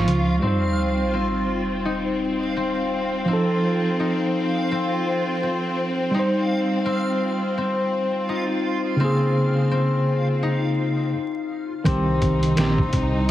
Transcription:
Already playing: F3 C4 D#4 F4 F5 C#6
0.07 C#2, closed hi-hat
0.39 G3 C4 D#4 F4 F5, sub drop
0.47 C5
1.14 C4
1.85 D#4
2.56 C4
3.25 F3 C4 D#4
3.33 A4
3.99 D#4
4.71 C4
5.43 C4
6.11 G3 D#4
6.15 D#4
6.19 C5
6.86 C4
7.58 C4
8.29 D#4
8.96 C#3 C4
9.01 A#3 G#4
9.71 C4
10.43 D#4
11.84 C2 D#3 C4 D#4 G4, kick, closed hi-hat
12.22 kick, closed hi-hat
12.43 closed hi-hat
12.56 A#1 D#3 C4 G4, snare, closed hi-hat
12.78 kick
12.93 C2, kick, closed hi-hat

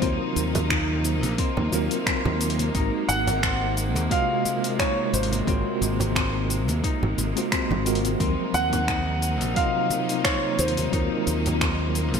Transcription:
Already playing: C3 D#3 A#3 D#4 F4 C5 D#5
0.00 D#2 F#3 C4 D#4 F4 A#4, kick, open hi-hat, cabasa
0.36 D#2, open hi-hat, cabasa
0.55 open hi-hat, low conga, cabasa
0.70 D#4, finger snap, kick, cabasa
1.04 open hi-hat, cabasa
1.23 A#1, open hi-hat, high conga, cabasa
1.38 C4, kick, open hi-hat, cabasa
1.57 D#2, low conga
1.70 D#2 F#3 C4 D#4 F4, open hi-hat, high conga, cabasa
1.75 A#4
1.91 open hi-hat, cabasa
2.06 C4, finger snap, kick, open hi-hat, cabasa
2.25 D#2, high conga, low conga
2.41 open hi-hat, cabasa
2.50 open hi-hat
2.59 open hi-hat, high conga, cabasa
2.73 G#1 G#3 C4 D#4 F#4, kick, open hi-hat, cabasa
2.78 A#4
3.09 G#1 F#5, open hi-hat, cabasa
3.27 open hi-hat, low conga, cabasa
3.43 C4, finger snap, kick, cabasa
3.77 open hi-hat, cabasa
3.95 D#2, open hi-hat, high conga, cabasa
4.09 C3 G#3 C4 F4 F#4 F5, kick, open hi-hat, cabasa
4.13 D#5
4.45 open hi-hat, high conga, cabasa
4.64 open hi-hat, cabasa
4.79 D#4 C#5, finger snap, kick, open hi-hat, cabasa
5.13 G#1 C5, open hi-hat, cabasa
5.23 open hi-hat
5.32 open hi-hat, high conga, cabasa
5.46 G#1 G#3 C4 F4 F#4, kick, open hi-hat, cabasa
5.50 A#4
5.81 G#1, open hi-hat, cabasa
6.00 open hi-hat, low conga, cabasa
6.15 C4, finger snap, kick, cabasa
6.50 open hi-hat, cabasa
6.68 D#2, open hi-hat, high conga, cabasa
6.84 D#4, kick, open hi-hat, cabasa
7.03 G#1, low conga
7.18 G#1, open hi-hat, high conga, cabasa
7.36 G#3 C4 F4 F#4 C5, open hi-hat, cabasa
7.52 C4, finger snap, kick, open hi-hat, cabasa
7.71 G#1, high conga, low conga
7.85 G#3 C4 F4 F#4 A#4, open hi-hat, cabasa
7.95 open hi-hat
8.05 open hi-hat, high conga, cabasa
8.18 D#2 D#3 F3 F#3 A#3 C4 D#4, kick, open hi-hat, cabasa
8.22 A#4
8.54 D#2 F#5, open hi-hat, cabasa
8.73 open hi-hat, low conga, cabasa
8.88 D#4, finger snap, kick, cabasa
9.22 open hi-hat, cabasa
9.41 A#1, open hi-hat, high conga, cabasa
9.54 C3 F#3 C4 D#4 F4 F5, kick, open hi-hat, cabasa
9.58 D#5
9.90 open hi-hat, high conga, cabasa
10.09 open hi-hat, cabasa
10.24 C4 C#5, finger snap, kick, open hi-hat, cabasa
10.59 D#2 C5, open hi-hat, cabasa
10.68 open hi-hat
10.77 open hi-hat, high conga, cabasa
10.91 D#2 F#3 C4 D#4 F4, kick, open hi-hat, cabasa
10.95 A#4
11.27 D#2, open hi-hat, cabasa
11.46 open hi-hat, low conga, cabasa
11.61 C4, finger snap, kick, cabasa
11.95 open hi-hat, cabasa
12.14 A#1, open hi-hat, high conga, cabasa

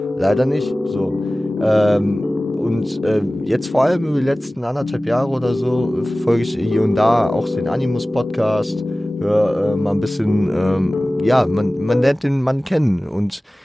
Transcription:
Already playing: D3 C#4 D4 A4 B4
0.29 B3 G4
0.61 A3 F#4
0.94 D3 F#3 C#4
1.10 F#3 D4
1.58 G3 E4
1.90 D3 F#3 A3 C#4 F#4
2.23 C#4 A4
4.81 E3 G3 D4
5.45 B3 G4
5.76 E3 G3 B3 D4 F#4
6.66 A4
6.72 B3 G4
7.05 E3 G3 D4 B4
8.68 E3 G3 D4
9.64 D3 F#3 C#4 A4
10.28 A3 F#4
10.62 D3 F#3 C#4
10.93 C#4 A4
11.89 D4 B4

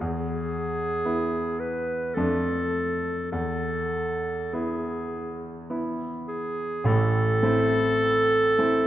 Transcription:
0.00 E2 G#4
1.05 B3 E4
1.60 B4
2.15 F2 A3 D4 A4
3.32 E2 A4
4.53 B3 E4 G#4
5.70 B3 E4
6.28 G#4
6.84 A1 A2 A4
7.43 A3 C4 E4
8.59 A3 C4 E4

